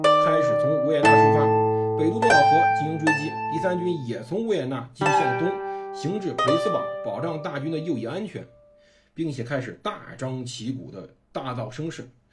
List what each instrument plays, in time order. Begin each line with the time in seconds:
Already playing: koto D#3
0.04 mandolin D5
1.03 koto A2, mandolin A5
2.22 mandolin A5
2.30 mandolin G5
3.07 mandolin A5
5.01 koto G3
5.06 mandolin G#5
5.24 mandolin G5
6.39 mandolin D#5
6.48 mandolin D5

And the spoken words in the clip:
开始从维也纳出发，北渡多瑙河进行追击。第三军也从维也纳继续向东。行至普雷斯堡，保障大军的右翼安全，并且开始大张旗鼓的大造声势，